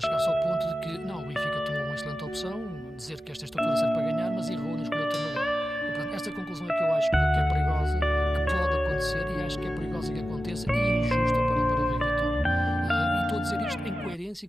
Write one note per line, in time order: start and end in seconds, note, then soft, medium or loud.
0.03 3.58 D2 medium
0.03 1.36 A3 soft
0.03 0.93 F#4 soft
0.03 1.36 E5 medium
0.94 2.26 F#4 soft
1.36 3.54 A3 soft
1.36 2.21 D5 medium
2.27 3.54 F#4 soft
3.58 7.08 A#2 medium
3.58 4.92 A#3 soft
3.58 4.46 D4 medium
3.58 4.92 E5 medium
4.48 5.80 D4 soft
4.92 5.14 G3 soft
4.92 5.33 D5 medium
5.14 7.13 A#3 soft
5.36 6.65 D5 medium
5.82 7.13 D4 soft
6.70 7.10 E5 medium
7.13 8.90 D2 medium
7.13 8.89 D2 medium
7.13 7.79 F#4 medium
7.13 7.98 F#5 medium
7.36 9.12 A3 soft
7.58 8.46 D3 soft
7.80 8.01 F#4 medium
8.02 8.46 A2 soft
8.02 8.24 F#4 medium
8.02 8.47 D5 medium
8.26 8.69 F#4 soft
8.47 9.33 D3 soft
8.47 9.75 C#5 medium
8.70 8.90 F#4 soft
8.90 10.63 A1 medium
8.90 10.23 D2 medium
8.90 9.57 F#4 medium
9.13 10.62 A3 soft
9.34 11.10 D3 soft
9.58 9.79 F#4 medium
9.80 10.44 A2 soft
9.80 10.02 F#4 soft
10.03 10.63 F#4 soft
10.23 10.45 G2 soft
10.45 10.66 A2 soft
10.67 12.44 A#1 medium
10.67 11.11 A#2 medium
10.67 11.34 D4 medium
10.67 11.10 D5 medium
10.90 12.65 A#3 soft
11.11 11.98 D3 soft
11.11 11.96 C5 medium
11.34 11.55 D4 soft
11.55 12.44 F2 medium
11.55 11.77 D4 medium
11.78 12.22 D4 medium
11.99 12.87 D3 soft
11.99 12.42 D5 medium
12.23 12.44 D4 soft
12.44 14.15 F2 medium
12.44 12.88 A#2 medium
12.44 13.10 D4 soft
12.44 12.90 G5 medium
12.67 14.15 A#3 soft
12.88 13.75 D3 soft
12.88 13.74 F5 medium
13.11 13.31 D4 medium
13.32 14.15 F2 soft
13.32 13.54 D4 soft
13.55 13.99 D4 medium
13.76 14.15 D3 soft
14.00 14.15 D4 medium